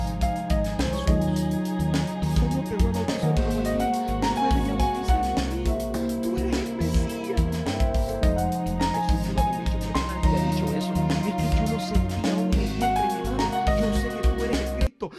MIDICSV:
0, 0, Header, 1, 7, 480
1, 0, Start_track
1, 0, Tempo, 572519
1, 1138, Time_signature, 4, 2, 24, 8
1, 12464, End_track
2, 0, Start_track
2, 0, Title_t, "Grand piano"
2, 0, Program_c, 0, 0
2, 0, Note_on_c, 0, 77, 100
2, 176, Note_off_c, 0, 77, 0
2, 189, Note_on_c, 0, 77, 106
2, 424, Note_on_c, 0, 75, 83
2, 430, Note_off_c, 0, 77, 0
2, 666, Note_on_c, 0, 72, 82
2, 668, Note_off_c, 0, 75, 0
2, 778, Note_on_c, 0, 73, 78
2, 785, Note_off_c, 0, 72, 0
2, 901, Note_off_c, 0, 73, 0
2, 902, Note_on_c, 0, 75, 80
2, 1827, Note_off_c, 0, 75, 0
2, 3065, Note_on_c, 0, 75, 99
2, 3185, Note_off_c, 0, 75, 0
2, 3186, Note_on_c, 0, 78, 98
2, 3544, Note_on_c, 0, 82, 111
2, 3553, Note_off_c, 0, 78, 0
2, 3586, Note_off_c, 0, 82, 0
2, 3663, Note_on_c, 0, 80, 116
2, 4008, Note_off_c, 0, 80, 0
2, 4020, Note_on_c, 0, 80, 103
2, 4267, Note_off_c, 0, 80, 0
2, 4267, Note_on_c, 0, 78, 93
2, 4757, Note_off_c, 0, 78, 0
2, 4758, Note_on_c, 0, 76, 69
2, 5195, Note_off_c, 0, 76, 0
2, 6898, Note_on_c, 0, 75, 87
2, 7011, Note_on_c, 0, 78, 79
2, 7022, Note_off_c, 0, 75, 0
2, 7375, Note_on_c, 0, 82, 99
2, 7386, Note_off_c, 0, 78, 0
2, 7495, Note_on_c, 0, 80, 85
2, 7501, Note_off_c, 0, 82, 0
2, 7847, Note_off_c, 0, 80, 0
2, 7860, Note_on_c, 0, 80, 106
2, 8338, Note_on_c, 0, 84, 105
2, 8355, Note_off_c, 0, 80, 0
2, 8586, Note_off_c, 0, 84, 0
2, 8586, Note_on_c, 0, 82, 94
2, 9510, Note_off_c, 0, 82, 0
2, 10746, Note_on_c, 0, 78, 114
2, 10865, Note_on_c, 0, 80, 115
2, 10867, Note_off_c, 0, 78, 0
2, 11223, Note_on_c, 0, 82, 108
2, 11234, Note_off_c, 0, 80, 0
2, 11265, Note_off_c, 0, 82, 0
2, 11341, Note_on_c, 0, 78, 100
2, 11465, Note_off_c, 0, 78, 0
2, 11465, Note_on_c, 0, 75, 120
2, 12418, Note_on_c, 0, 72, 84
2, 12452, Note_off_c, 0, 75, 0
2, 12464, Note_off_c, 0, 72, 0
2, 12464, End_track
3, 0, Start_track
3, 0, Title_t, "Tine electric piano"
3, 0, Program_c, 1, 4
3, 0, Control_c, 1, 64, 127
3, 0, Note_on_c, 1, 53, 55
3, 0, Note_on_c, 1, 56, 57
3, 0, Note_on_c, 1, 63, 50
3, 0, Note_on_c, 1, 72, 65
3, 860, Note_off_c, 1, 56, 0
3, 864, Note_off_c, 1, 63, 0
3, 869, Note_off_c, 1, 53, 0
3, 872, Note_off_c, 1, 72, 0
3, 895, Note_on_c, 1, 54, 63
3, 901, Note_on_c, 1, 63, 59
3, 908, Note_on_c, 1, 65, 62
3, 909, Control_c, 1, 64, 0
3, 911, Note_on_c, 1, 73, 69
3, 1029, Control_c, 1, 64, 127
3, 2316, Note_off_c, 1, 73, 0
3, 2470, Note_on_c, 1, 73, 60
3, 2473, Note_on_c, 1, 70, 56
3, 2578, Note_off_c, 1, 73, 0
3, 2580, Note_off_c, 1, 70, 0
3, 2583, Note_on_c, 1, 75, 78
3, 2588, Note_on_c, 1, 72, 61
3, 2695, Note_off_c, 1, 75, 0
3, 2697, Note_off_c, 1, 72, 0
3, 2704, Note_on_c, 1, 78, 64
3, 2710, Note_on_c, 1, 75, 60
3, 2784, Note_off_c, 1, 54, 0
3, 2787, Note_off_c, 1, 63, 0
3, 2790, Note_off_c, 1, 65, 0
3, 2815, Note_on_c, 1, 58, 80
3, 2821, Note_on_c, 1, 66, 64
3, 2830, Control_c, 1, 64, 0
3, 2830, Note_on_c, 1, 68, 72
3, 2834, Note_on_c, 1, 72, 85
3, 2929, Note_off_c, 1, 78, 0
3, 2932, Note_off_c, 1, 75, 0
3, 2993, Control_c, 1, 64, 127
3, 4704, Note_off_c, 1, 58, 0
3, 4707, Note_off_c, 1, 66, 0
3, 4711, Note_off_c, 1, 68, 0
3, 4713, Note_off_c, 1, 72, 0
3, 4737, Note_on_c, 1, 58, 41
3, 4741, Note_on_c, 1, 66, 42
3, 4742, Note_on_c, 1, 68, 45
3, 4744, Note_on_c, 1, 72, 48
3, 4962, Note_off_c, 1, 58, 0
3, 4972, Note_on_c, 1, 58, 63
3, 4980, Note_off_c, 1, 66, 0
3, 4980, Note_on_c, 1, 64, 58
3, 4981, Note_off_c, 1, 68, 0
3, 4982, Note_off_c, 1, 72, 0
3, 4988, Note_on_c, 1, 67, 59
3, 4991, Control_c, 1, 64, 0
3, 4991, Note_on_c, 1, 72, 72
3, 5122, Control_c, 1, 64, 127
3, 6397, Note_off_c, 1, 72, 0
3, 6419, Note_on_c, 1, 76, 57
3, 6420, Note_on_c, 1, 79, 68
3, 6528, Note_off_c, 1, 76, 0
3, 6534, Note_off_c, 1, 79, 0
3, 6538, Note_on_c, 1, 76, 80
3, 6541, Note_on_c, 1, 72, 66
3, 6763, Note_off_c, 1, 72, 0
3, 6767, Note_off_c, 1, 76, 0
3, 6773, Note_on_c, 1, 72, 69
3, 6778, Note_on_c, 1, 69, 57
3, 6863, Note_off_c, 1, 58, 0
3, 6867, Note_off_c, 1, 64, 0
3, 6871, Note_off_c, 1, 67, 0
3, 6886, Note_on_c, 1, 56, 61
3, 6892, Note_on_c, 1, 63, 57
3, 6898, Note_off_c, 1, 72, 0
3, 6899, Note_on_c, 1, 53, 56
3, 6909, Control_c, 1, 64, 0
3, 6909, Note_on_c, 1, 72, 66
3, 7007, Note_off_c, 1, 69, 0
3, 7058, Control_c, 1, 64, 127
3, 8540, Note_off_c, 1, 56, 0
3, 8543, Note_off_c, 1, 63, 0
3, 8546, Note_off_c, 1, 53, 0
3, 8551, Note_off_c, 1, 72, 0
3, 8571, Note_on_c, 1, 54, 61
3, 8576, Note_on_c, 1, 63, 54
3, 8585, Note_on_c, 1, 65, 55
3, 8591, Control_c, 1, 64, 0
3, 8593, Note_on_c, 1, 73, 75
3, 8734, Control_c, 1, 64, 127
3, 10223, Note_off_c, 1, 54, 0
3, 10225, Note_off_c, 1, 63, 0
3, 10230, Note_off_c, 1, 65, 0
3, 10234, Note_off_c, 1, 73, 0
3, 10265, Note_on_c, 1, 54, 63
3, 10268, Note_on_c, 1, 63, 60
3, 10269, Note_on_c, 1, 65, 57
3, 10276, Note_on_c, 1, 73, 66
3, 10501, Note_on_c, 1, 56, 69
3, 10503, Note_off_c, 1, 54, 0
3, 10503, Note_on_c, 1, 60, 65
3, 10505, Note_off_c, 1, 63, 0
3, 10505, Note_off_c, 1, 65, 0
3, 10507, Note_on_c, 1, 66, 61
3, 10509, Note_off_c, 1, 73, 0
3, 10511, Control_c, 1, 64, 0
3, 10514, Note_on_c, 1, 70, 75
3, 10664, Control_c, 1, 64, 127
3, 12388, Note_off_c, 1, 56, 0
3, 12389, Note_off_c, 1, 60, 0
3, 12391, Note_off_c, 1, 66, 0
3, 12395, Note_off_c, 1, 70, 0
3, 12414, Note_on_c, 1, 56, 47
3, 12418, Note_on_c, 1, 60, 39
3, 12423, Note_on_c, 1, 66, 45
3, 12429, Note_on_c, 1, 70, 45
3, 12464, Note_off_c, 1, 56, 0
3, 12464, Note_off_c, 1, 60, 0
3, 12464, Note_off_c, 1, 66, 0
3, 12464, Note_off_c, 1, 70, 0
3, 12464, End_track
4, 0, Start_track
4, 0, Title_t, "String section"
4, 0, Program_c, 2, 48
4, 0, Note_on_c, 2, 48, 77
4, 0, Note_on_c, 2, 56, 67
4, 0, Note_on_c, 2, 63, 64
4, 0, Note_on_c, 2, 68, 89
4, 879, Note_off_c, 2, 56, 0
4, 882, Note_off_c, 2, 48, 0
4, 883, Note_off_c, 2, 63, 0
4, 903, Note_on_c, 2, 63, 76
4, 904, Note_on_c, 2, 49, 80
4, 906, Note_on_c, 2, 54, 77
4, 2786, Note_off_c, 2, 68, 0
4, 2802, Note_off_c, 2, 49, 0
4, 2802, Note_off_c, 2, 63, 0
4, 2803, Note_off_c, 2, 54, 0
4, 2825, Note_on_c, 2, 66, 90
4, 2826, Note_on_c, 2, 48, 83
4, 2826, Note_on_c, 2, 58, 77
4, 2828, Note_on_c, 2, 56, 75
4, 4961, Note_off_c, 2, 58, 0
4, 4961, Note_off_c, 2, 66, 0
4, 4962, Note_off_c, 2, 56, 0
4, 4978, Note_on_c, 2, 58, 70
4, 4981, Note_on_c, 2, 55, 76
4, 4983, Note_on_c, 2, 64, 89
4, 6880, Note_off_c, 2, 58, 0
4, 6881, Note_off_c, 2, 55, 0
4, 6883, Note_off_c, 2, 64, 0
4, 6894, Note_on_c, 2, 63, 94
4, 6895, Note_on_c, 2, 56, 75
4, 6899, Note_on_c, 2, 53, 68
4, 8551, Note_off_c, 2, 48, 0
4, 8561, Note_off_c, 2, 56, 0
4, 8563, Note_off_c, 2, 53, 0
4, 8579, Note_on_c, 2, 49, 76
4, 8579, Note_on_c, 2, 65, 98
4, 8583, Note_on_c, 2, 54, 83
4, 10465, Note_off_c, 2, 63, 0
4, 10481, Note_off_c, 2, 49, 0
4, 10481, Note_off_c, 2, 65, 0
4, 10483, Note_off_c, 2, 54, 0
4, 10503, Note_on_c, 2, 58, 80
4, 10504, Note_on_c, 2, 48, 83
4, 10507, Note_on_c, 2, 66, 91
4, 10511, Note_on_c, 2, 56, 83
4, 12464, Note_off_c, 2, 48, 0
4, 12464, Note_off_c, 2, 56, 0
4, 12464, Note_off_c, 2, 58, 0
4, 12464, Note_off_c, 2, 66, 0
4, 12464, End_track
5, 0, Start_track
5, 0, Title_t, "Fretless electric bass"
5, 0, Program_c, 3, 35
5, 0, Note_on_c, 3, 32, 81
5, 235, Note_off_c, 3, 32, 0
5, 423, Note_on_c, 3, 32, 87
5, 619, Note_off_c, 3, 32, 0
5, 661, Note_on_c, 3, 36, 94
5, 858, Note_off_c, 3, 36, 0
5, 900, Note_on_c, 3, 39, 82
5, 1296, Note_off_c, 3, 39, 0
5, 1501, Note_on_c, 3, 39, 81
5, 1698, Note_off_c, 3, 39, 0
5, 1861, Note_on_c, 3, 39, 93
5, 2157, Note_off_c, 3, 39, 0
5, 2344, Note_on_c, 3, 42, 94
5, 2540, Note_off_c, 3, 42, 0
5, 2705, Note_on_c, 3, 51, 73
5, 2801, Note_off_c, 3, 51, 0
5, 2823, Note_on_c, 3, 32, 94
5, 3218, Note_off_c, 3, 32, 0
5, 3424, Note_on_c, 3, 32, 88
5, 3620, Note_off_c, 3, 32, 0
5, 3779, Note_on_c, 3, 32, 103
5, 4076, Note_off_c, 3, 32, 0
5, 4262, Note_on_c, 3, 36, 97
5, 4459, Note_off_c, 3, 36, 0
5, 4503, Note_on_c, 3, 36, 91
5, 4742, Note_off_c, 3, 36, 0
5, 4742, Note_on_c, 3, 34, 85
5, 4979, Note_off_c, 3, 34, 0
5, 4979, Note_on_c, 3, 36, 113
5, 5177, Note_off_c, 3, 36, 0
5, 5341, Note_on_c, 3, 36, 88
5, 5539, Note_off_c, 3, 36, 0
5, 5704, Note_on_c, 3, 40, 89
5, 5900, Note_off_c, 3, 40, 0
5, 6183, Note_on_c, 3, 40, 90
5, 6380, Note_off_c, 3, 40, 0
5, 6419, Note_on_c, 3, 43, 84
5, 6618, Note_off_c, 3, 43, 0
5, 6662, Note_on_c, 3, 31, 71
5, 6859, Note_off_c, 3, 31, 0
5, 6900, Note_on_c, 3, 29, 102
5, 7098, Note_off_c, 3, 29, 0
5, 7260, Note_on_c, 3, 29, 83
5, 7458, Note_off_c, 3, 29, 0
5, 7618, Note_on_c, 3, 32, 89
5, 7917, Note_off_c, 3, 32, 0
5, 8103, Note_on_c, 3, 32, 85
5, 8300, Note_off_c, 3, 32, 0
5, 8344, Note_on_c, 3, 36, 97
5, 8541, Note_off_c, 3, 36, 0
5, 8580, Note_on_c, 3, 39, 92
5, 8977, Note_off_c, 3, 39, 0
5, 9183, Note_on_c, 3, 39, 87
5, 9381, Note_off_c, 3, 39, 0
5, 9542, Note_on_c, 3, 39, 77
5, 9839, Note_off_c, 3, 39, 0
5, 10019, Note_on_c, 3, 42, 83
5, 10218, Note_off_c, 3, 42, 0
5, 10501, Note_on_c, 3, 32, 105
5, 10898, Note_off_c, 3, 32, 0
5, 11102, Note_on_c, 3, 32, 84
5, 11300, Note_off_c, 3, 32, 0
5, 11460, Note_on_c, 3, 32, 101
5, 11758, Note_off_c, 3, 32, 0
5, 11938, Note_on_c, 3, 36, 91
5, 12138, Note_off_c, 3, 36, 0
5, 12181, Note_on_c, 3, 36, 89
5, 12416, Note_off_c, 3, 36, 0
5, 12416, Note_on_c, 3, 34, 91
5, 12464, Note_off_c, 3, 34, 0
5, 12464, End_track
6, 0, Start_track
6, 0, Title_t, "Muted fretless electric bass strokes"
6, 2584, Note_on_c, 9, 29, 46
6, 2668, Note_off_c, 9, 29, 0
6, 12464, End_track
7, 0, Start_track
7, 0, Title_t, "Drums"
7, 61, Note_on_c, 9, 42, 58
7, 144, Note_off_c, 9, 42, 0
7, 179, Note_on_c, 9, 36, 84
7, 181, Note_on_c, 9, 42, 88
7, 263, Note_off_c, 9, 36, 0
7, 265, Note_off_c, 9, 42, 0
7, 300, Note_on_c, 9, 42, 43
7, 384, Note_off_c, 9, 42, 0
7, 418, Note_on_c, 9, 42, 70
7, 421, Note_on_c, 9, 36, 93
7, 502, Note_off_c, 9, 42, 0
7, 505, Note_off_c, 9, 36, 0
7, 540, Note_on_c, 9, 42, 57
7, 545, Note_on_c, 9, 38, 33
7, 624, Note_off_c, 9, 42, 0
7, 629, Note_off_c, 9, 38, 0
7, 665, Note_on_c, 9, 38, 115
7, 748, Note_off_c, 9, 38, 0
7, 777, Note_on_c, 9, 42, 45
7, 861, Note_off_c, 9, 42, 0
7, 900, Note_on_c, 9, 42, 78
7, 901, Note_on_c, 9, 36, 117
7, 984, Note_off_c, 9, 42, 0
7, 985, Note_off_c, 9, 36, 0
7, 1019, Note_on_c, 9, 42, 67
7, 1102, Note_off_c, 9, 42, 0
7, 1142, Note_on_c, 9, 42, 87
7, 1226, Note_off_c, 9, 42, 0
7, 1267, Note_on_c, 9, 42, 55
7, 1351, Note_off_c, 9, 42, 0
7, 1386, Note_on_c, 9, 42, 76
7, 1470, Note_off_c, 9, 42, 0
7, 1507, Note_on_c, 9, 42, 49
7, 1591, Note_off_c, 9, 42, 0
7, 1625, Note_on_c, 9, 38, 116
7, 1709, Note_off_c, 9, 38, 0
7, 1738, Note_on_c, 9, 42, 49
7, 1822, Note_off_c, 9, 42, 0
7, 1868, Note_on_c, 9, 46, 75
7, 1952, Note_off_c, 9, 46, 0
7, 1982, Note_on_c, 9, 36, 101
7, 1984, Note_on_c, 9, 42, 62
7, 1986, Note_on_c, 9, 38, 35
7, 2066, Note_off_c, 9, 36, 0
7, 2068, Note_off_c, 9, 42, 0
7, 2070, Note_off_c, 9, 38, 0
7, 2105, Note_on_c, 9, 42, 79
7, 2189, Note_off_c, 9, 42, 0
7, 2228, Note_on_c, 9, 42, 43
7, 2312, Note_off_c, 9, 42, 0
7, 2343, Note_on_c, 9, 42, 81
7, 2344, Note_on_c, 9, 36, 100
7, 2427, Note_off_c, 9, 36, 0
7, 2427, Note_off_c, 9, 42, 0
7, 2465, Note_on_c, 9, 42, 57
7, 2470, Note_on_c, 9, 38, 34
7, 2549, Note_off_c, 9, 42, 0
7, 2554, Note_off_c, 9, 38, 0
7, 2584, Note_on_c, 9, 38, 126
7, 2668, Note_off_c, 9, 38, 0
7, 2701, Note_on_c, 9, 42, 46
7, 2785, Note_off_c, 9, 42, 0
7, 2821, Note_on_c, 9, 49, 71
7, 2823, Note_on_c, 9, 36, 99
7, 2905, Note_off_c, 9, 49, 0
7, 2906, Note_off_c, 9, 36, 0
7, 2939, Note_on_c, 9, 42, 63
7, 3023, Note_off_c, 9, 42, 0
7, 3059, Note_on_c, 9, 42, 85
7, 3143, Note_off_c, 9, 42, 0
7, 3183, Note_on_c, 9, 42, 54
7, 3267, Note_off_c, 9, 42, 0
7, 3300, Note_on_c, 9, 42, 71
7, 3384, Note_off_c, 9, 42, 0
7, 3419, Note_on_c, 9, 42, 50
7, 3502, Note_off_c, 9, 42, 0
7, 3542, Note_on_c, 9, 38, 107
7, 3626, Note_off_c, 9, 38, 0
7, 3652, Note_on_c, 9, 42, 48
7, 3736, Note_off_c, 9, 42, 0
7, 3779, Note_on_c, 9, 36, 104
7, 3780, Note_on_c, 9, 46, 68
7, 3863, Note_off_c, 9, 36, 0
7, 3863, Note_off_c, 9, 46, 0
7, 3900, Note_on_c, 9, 42, 57
7, 3983, Note_off_c, 9, 42, 0
7, 4021, Note_on_c, 9, 36, 78
7, 4021, Note_on_c, 9, 42, 81
7, 4105, Note_off_c, 9, 36, 0
7, 4105, Note_off_c, 9, 42, 0
7, 4146, Note_on_c, 9, 42, 43
7, 4230, Note_off_c, 9, 42, 0
7, 4259, Note_on_c, 9, 42, 72
7, 4263, Note_on_c, 9, 36, 96
7, 4343, Note_off_c, 9, 42, 0
7, 4346, Note_off_c, 9, 36, 0
7, 4384, Note_on_c, 9, 42, 59
7, 4389, Note_on_c, 9, 38, 33
7, 4467, Note_off_c, 9, 42, 0
7, 4473, Note_off_c, 9, 38, 0
7, 4501, Note_on_c, 9, 38, 107
7, 4585, Note_off_c, 9, 38, 0
7, 4617, Note_on_c, 9, 42, 50
7, 4701, Note_off_c, 9, 42, 0
7, 4742, Note_on_c, 9, 36, 89
7, 4744, Note_on_c, 9, 42, 86
7, 4825, Note_off_c, 9, 36, 0
7, 4827, Note_off_c, 9, 42, 0
7, 4861, Note_on_c, 9, 42, 67
7, 4945, Note_off_c, 9, 42, 0
7, 4980, Note_on_c, 9, 42, 77
7, 5064, Note_off_c, 9, 42, 0
7, 5108, Note_on_c, 9, 42, 64
7, 5191, Note_off_c, 9, 42, 0
7, 5224, Note_on_c, 9, 42, 69
7, 5308, Note_off_c, 9, 42, 0
7, 5348, Note_on_c, 9, 42, 53
7, 5432, Note_off_c, 9, 42, 0
7, 5471, Note_on_c, 9, 38, 111
7, 5555, Note_off_c, 9, 38, 0
7, 5582, Note_on_c, 9, 42, 46
7, 5666, Note_off_c, 9, 42, 0
7, 5711, Note_on_c, 9, 46, 74
7, 5795, Note_off_c, 9, 46, 0
7, 5822, Note_on_c, 9, 36, 94
7, 5826, Note_on_c, 9, 42, 59
7, 5828, Note_on_c, 9, 38, 37
7, 5906, Note_off_c, 9, 36, 0
7, 5910, Note_off_c, 9, 42, 0
7, 5912, Note_off_c, 9, 38, 0
7, 5948, Note_on_c, 9, 42, 86
7, 6032, Note_off_c, 9, 42, 0
7, 6070, Note_on_c, 9, 42, 43
7, 6153, Note_off_c, 9, 42, 0
7, 6182, Note_on_c, 9, 42, 74
7, 6183, Note_on_c, 9, 36, 83
7, 6266, Note_off_c, 9, 42, 0
7, 6267, Note_off_c, 9, 36, 0
7, 6307, Note_on_c, 9, 42, 55
7, 6312, Note_on_c, 9, 38, 30
7, 6391, Note_off_c, 9, 42, 0
7, 6396, Note_off_c, 9, 38, 0
7, 6427, Note_on_c, 9, 38, 105
7, 6510, Note_off_c, 9, 38, 0
7, 6540, Note_on_c, 9, 42, 47
7, 6541, Note_on_c, 9, 36, 98
7, 6624, Note_off_c, 9, 42, 0
7, 6625, Note_off_c, 9, 36, 0
7, 6661, Note_on_c, 9, 36, 95
7, 6663, Note_on_c, 9, 46, 83
7, 6745, Note_off_c, 9, 36, 0
7, 6746, Note_off_c, 9, 46, 0
7, 6781, Note_on_c, 9, 42, 71
7, 6865, Note_off_c, 9, 42, 0
7, 6901, Note_on_c, 9, 36, 118
7, 6902, Note_on_c, 9, 42, 82
7, 6985, Note_off_c, 9, 36, 0
7, 6985, Note_off_c, 9, 42, 0
7, 7028, Note_on_c, 9, 42, 63
7, 7112, Note_off_c, 9, 42, 0
7, 7143, Note_on_c, 9, 42, 69
7, 7227, Note_off_c, 9, 42, 0
7, 7265, Note_on_c, 9, 42, 45
7, 7349, Note_off_c, 9, 42, 0
7, 7386, Note_on_c, 9, 38, 105
7, 7469, Note_off_c, 9, 38, 0
7, 7499, Note_on_c, 9, 42, 53
7, 7583, Note_off_c, 9, 42, 0
7, 7619, Note_on_c, 9, 36, 112
7, 7623, Note_on_c, 9, 46, 74
7, 7703, Note_off_c, 9, 36, 0
7, 7706, Note_off_c, 9, 46, 0
7, 7744, Note_on_c, 9, 42, 58
7, 7746, Note_on_c, 9, 38, 35
7, 7828, Note_off_c, 9, 42, 0
7, 7830, Note_off_c, 9, 38, 0
7, 7861, Note_on_c, 9, 36, 80
7, 7865, Note_on_c, 9, 42, 99
7, 7945, Note_off_c, 9, 36, 0
7, 7949, Note_off_c, 9, 42, 0
7, 7987, Note_on_c, 9, 42, 46
7, 8071, Note_off_c, 9, 42, 0
7, 8102, Note_on_c, 9, 36, 84
7, 8102, Note_on_c, 9, 42, 74
7, 8186, Note_off_c, 9, 36, 0
7, 8186, Note_off_c, 9, 42, 0
7, 8224, Note_on_c, 9, 42, 54
7, 8229, Note_on_c, 9, 38, 34
7, 8308, Note_off_c, 9, 42, 0
7, 8313, Note_off_c, 9, 38, 0
7, 8345, Note_on_c, 9, 38, 106
7, 8429, Note_off_c, 9, 38, 0
7, 8458, Note_on_c, 9, 42, 50
7, 8542, Note_off_c, 9, 42, 0
7, 8580, Note_on_c, 9, 36, 117
7, 8580, Note_on_c, 9, 49, 78
7, 8664, Note_off_c, 9, 36, 0
7, 8664, Note_off_c, 9, 49, 0
7, 8695, Note_on_c, 9, 42, 65
7, 8779, Note_off_c, 9, 42, 0
7, 8820, Note_on_c, 9, 42, 93
7, 8904, Note_off_c, 9, 42, 0
7, 8945, Note_on_c, 9, 42, 62
7, 9029, Note_off_c, 9, 42, 0
7, 9061, Note_on_c, 9, 42, 73
7, 9145, Note_off_c, 9, 42, 0
7, 9183, Note_on_c, 9, 42, 54
7, 9267, Note_off_c, 9, 42, 0
7, 9305, Note_on_c, 9, 38, 103
7, 9389, Note_off_c, 9, 38, 0
7, 9415, Note_on_c, 9, 42, 50
7, 9499, Note_off_c, 9, 42, 0
7, 9541, Note_on_c, 9, 46, 77
7, 9625, Note_off_c, 9, 46, 0
7, 9658, Note_on_c, 9, 42, 61
7, 9659, Note_on_c, 9, 36, 93
7, 9660, Note_on_c, 9, 38, 38
7, 9742, Note_off_c, 9, 36, 0
7, 9742, Note_off_c, 9, 42, 0
7, 9744, Note_off_c, 9, 38, 0
7, 9779, Note_on_c, 9, 42, 86
7, 9862, Note_off_c, 9, 42, 0
7, 9896, Note_on_c, 9, 42, 43
7, 9980, Note_off_c, 9, 42, 0
7, 10015, Note_on_c, 9, 42, 67
7, 10020, Note_on_c, 9, 36, 86
7, 10099, Note_off_c, 9, 42, 0
7, 10104, Note_off_c, 9, 36, 0
7, 10139, Note_on_c, 9, 42, 59
7, 10144, Note_on_c, 9, 38, 35
7, 10223, Note_off_c, 9, 42, 0
7, 10228, Note_off_c, 9, 38, 0
7, 10261, Note_on_c, 9, 38, 115
7, 10344, Note_off_c, 9, 38, 0
7, 10378, Note_on_c, 9, 42, 51
7, 10462, Note_off_c, 9, 42, 0
7, 10501, Note_on_c, 9, 36, 123
7, 10503, Note_on_c, 9, 49, 81
7, 10585, Note_off_c, 9, 36, 0
7, 10587, Note_off_c, 9, 49, 0
7, 10617, Note_on_c, 9, 42, 68
7, 10701, Note_off_c, 9, 42, 0
7, 10738, Note_on_c, 9, 42, 92
7, 10822, Note_off_c, 9, 42, 0
7, 10864, Note_on_c, 9, 42, 62
7, 10948, Note_off_c, 9, 42, 0
7, 10980, Note_on_c, 9, 42, 67
7, 11064, Note_off_c, 9, 42, 0
7, 11106, Note_on_c, 9, 42, 52
7, 11190, Note_off_c, 9, 42, 0
7, 11225, Note_on_c, 9, 38, 110
7, 11309, Note_off_c, 9, 38, 0
7, 11337, Note_on_c, 9, 42, 47
7, 11421, Note_off_c, 9, 42, 0
7, 11459, Note_on_c, 9, 36, 102
7, 11463, Note_on_c, 9, 46, 81
7, 11543, Note_off_c, 9, 36, 0
7, 11546, Note_off_c, 9, 46, 0
7, 11583, Note_on_c, 9, 42, 54
7, 11586, Note_on_c, 9, 38, 36
7, 11667, Note_off_c, 9, 42, 0
7, 11669, Note_off_c, 9, 38, 0
7, 11700, Note_on_c, 9, 36, 72
7, 11703, Note_on_c, 9, 42, 85
7, 11784, Note_off_c, 9, 36, 0
7, 11787, Note_off_c, 9, 42, 0
7, 11823, Note_on_c, 9, 42, 42
7, 11906, Note_off_c, 9, 42, 0
7, 11932, Note_on_c, 9, 42, 79
7, 11939, Note_on_c, 9, 36, 92
7, 12016, Note_off_c, 9, 42, 0
7, 12022, Note_off_c, 9, 36, 0
7, 12059, Note_on_c, 9, 42, 49
7, 12064, Note_on_c, 9, 38, 32
7, 12143, Note_off_c, 9, 42, 0
7, 12148, Note_off_c, 9, 38, 0
7, 12182, Note_on_c, 9, 38, 109
7, 12266, Note_off_c, 9, 38, 0
7, 12295, Note_on_c, 9, 42, 50
7, 12378, Note_off_c, 9, 42, 0
7, 12417, Note_on_c, 9, 42, 76
7, 12418, Note_on_c, 9, 36, 95
7, 12464, Note_off_c, 9, 36, 0
7, 12464, Note_off_c, 9, 42, 0
7, 12464, End_track
0, 0, End_of_file